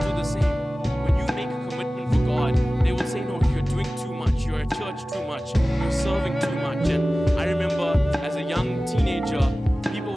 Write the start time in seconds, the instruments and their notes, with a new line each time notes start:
Already playing: tine electric piano B2 D3 A3 E4, ambient pad B4 F#5 A5 C#6
0.00 upright bass A1, tenor saxophone D4, closed hi-hat
0.41 tenor saxophone D4, kick, closed hi-hat, shaker
0.78 tenor saxophone D4
0.84 upright bass B1, tenor saxophone C#4, closed hi-hat, shaker
1.09 kick
1.26 tenor saxophone B3, cross-stick, closed hi-hat, shaker
1.70 tenor saxophone B3, closed hi-hat, shaker
2.06 tine electric piano B2 A3
2.12 upright bass B1, tine electric piano D4, kick, closed hi-hat, shaker
2.17 tine electric piano F#4
2.38 high woodblock
2.54 kick, closed hi-hat, shaker
2.80 kick, high woodblock
2.97 cross-stick, closed hi-hat, shaker
3.41 upright bass F#1, kick, closed hi-hat, high woodblock, shaker
3.66 closed hi-hat
3.84 closed hi-hat, shaker
4.26 upright bass F#1, kick, closed hi-hat, shaker
4.69 tine electric piano A5, cross-stick, closed hi-hat, shaker
5.12 tine electric piano D5, closed hi-hat, shaker
5.39 closed hi-hat
5.54 upright bass B1, tine electric piano B2 D3 A3, ambient pad C#4 E5 A5, tenor saxophone C#4, kick, closed hi-hat, crash, shaker
5.58 tine electric piano E4 C#5
5.81 high woodblock
5.98 closed hi-hat, shaker
6.40 cross-stick, closed hi-hat, shaker
6.80 tine electric piano E3 D4
6.84 upright bass E2, tenor saxophone D4, tine electric piano F#4, ambient pad A4 F#5 A5, closed hi-hat, shaker
6.88 tine electric piano G4 A4
7.27 kick, closed hi-hat, shaker
7.70 closed hi-hat, shaker
7.94 upright bass C#2, kick
8.11 cross-stick, closed hi-hat, shaker
8.56 upright bass B1, tenor saxophone B3, closed hi-hat, high woodblock, shaker
8.94 tine electric piano A#2 G#3, ambient pad C#4 C6, kick, shaker
8.98 upright bass A#1, tenor saxophone A#3, tine electric piano C#4, ambient pad G#5 D#6, closed hi-hat
9.03 tine electric piano D#4 C5
9.23 high woodblock
9.40 kick, closed hi-hat, shaker
9.66 kick
9.83 tenor saxophone G#3, cross-stick, closed hi-hat, shaker